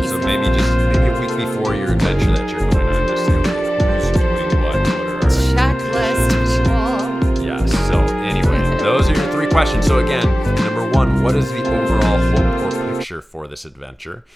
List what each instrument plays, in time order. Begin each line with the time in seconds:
Already playing: string section A#2 C3 F4, tine electric piano C3 C4 F4 A#4, flugelhorn C5
0.08 shaker
0.22 analog synth bass A#1, tine electric piano C3 C4 F4 C5, horn section A3 F4 A4, closed hi-hat
0.44 analog synth bass A#1, shaker
0.58 horn section C3 F3 A#3 F4, finger snap, snare, closed hi-hat, shaker
0.79 shaker
0.93 tine electric piano C3 C4 F4 A4, horn section C3 F3 A#3 F4, kick, closed hi-hat
1.03 tine electric piano A#3
1.15 shaker
1.28 horn section A3 F4 A4, closed hi-hat, shaker
1.51 shaker
1.65 analog synth bass A1, horn section C3 G3 A#3 G4, closed hi-hat
1.87 analog synth bass A1, shaker
2.00 string section F#3 D#4 G#4 A#4, tine electric piano F#3 D#4 G#4 A#4, flugelhorn G#4, finger snap, snare, closed hi-hat, shaker
2.04 analog synth bass F#1
2.22 analog synth bass G#1, kick, shaker
2.36 closed hi-hat
2.59 analog synth bass F#1, shaker
2.71 analog synth bass F1, string section F3 D4 G4 A4, tine electric piano F3 D4 G4, flugelhorn C5, kick, closed hi-hat, shaker
2.76 tine electric piano A4
2.93 shaker
3.07 tine electric piano F3 D4 G4 A#4, closed hi-hat
3.17 tine electric piano C5
3.28 analog synth bass E1, kick, shaker
3.44 flugelhorn D5, finger snap, snare, closed hi-hat, shaker
3.64 shaker
3.79 analog synth bass F1, tine electric piano F3 D4 G4 B4, kick, closed hi-hat
3.89 tine electric piano C5
4.00 analog synth bass F1, shaker
4.14 flugelhorn C5, kick, closed hi-hat, shaker
4.36 shaker
4.50 analog synth bass G1, kick, closed hi-hat
4.72 analog synth bass G1, flugelhorn C5, shaker
4.85 finger snap, snare, closed hi-hat, shaker
5.08 shaker
5.22 analog synth bass C2, tine electric piano C3 C4 F4 A4, string section C3 A#3 F4, flugelhorn A#4, kick, closed hi-hat
5.31 tine electric piano A#4
5.45 shaker
5.58 flugelhorn C5, closed hi-hat, shaker
5.80 shaker
5.93 analog synth bass A#1, tine electric piano C3 C4 F4 A4, closed hi-hat, shaker
6.03 tine electric piano A#4
6.15 analog synth bass A#1, shaker
6.30 finger snap, snare, closed hi-hat, shaker
6.50 shaker
6.65 tine electric piano C3 C4 F4 A#4, kick, closed hi-hat, shaker
6.87 shaker
6.99 closed hi-hat, shaker
7.22 kick, shaker
7.36 analog synth bass A1, closed hi-hat, shaker
7.58 analog synth bass A1, shaker
7.71 analog synth bass F#1, tine electric piano F#3 D#4 G#4 A#4, string section F#3 D#4 G#4 A#4, flugelhorn G#4, finger snap, snare, closed hi-hat, shaker
7.93 analog synth bass G#1, kick, shaker
8.07 closed hi-hat, shaker
8.30 analog synth bass F#1, shaker
8.42 analog synth bass F1, tine electric piano F3 D4 G4, string section F3 D4 G4 A4, flugelhorn C5, kick, closed hi-hat, shaker
8.46 tine electric piano A4
8.65 shaker
8.79 horn section D3 A3 C4 A4, tine electric piano F3 D4 G4 C5, closed hi-hat
8.99 analog synth bass E1, kick, shaker
9.15 horn section D3 F3 C4 F4, flugelhorn D5, finger snap, snare, closed hi-hat, shaker
9.36 shaker
9.50 analog synth bass F1, horn section D3 F3 C4 F4, tine electric piano F3 D4 G4 A4, kick, closed hi-hat
9.72 analog synth bass F1, shaker
9.85 horn section D3 A3 C4 A4, flugelhorn C5, kick, closed hi-hat, shaker
10.08 shaker
10.21 analog synth bass G1, horn section D3 G3 C4 G4, kick, closed hi-hat
10.44 analog synth bass G1, flugelhorn C5, shaker
10.57 finger snap, snare, closed hi-hat, shaker
10.80 shaker
10.93 analog synth bass C2, string section A#2 C3 F4, tine electric piano C3 C4 E4 A#4, flugelhorn A#4, kick, closed hi-hat
11.02 tine electric piano F4
11.16 shaker
11.29 flugelhorn C5, closed hi-hat, shaker
11.51 shaker
11.64 analog synth bass A#1, tine electric piano C3 C4 F4 A4, horn section A3 F4 A4, closed hi-hat
11.74 tine electric piano A#3
11.87 analog synth bass A#1, shaker
12.01 horn section C3 F3 A#3 F4, finger snap, snare, closed hi-hat, shaker
12.22 shaker
12.36 tine electric piano C3 C4 F4 A4, horn section C3 F3 A#3 F4, kick, closed hi-hat
12.45 tine electric piano A#3
12.58 shaker
12.71 horn section A3 F4 A4, closed hi-hat, shaker
12.94 shaker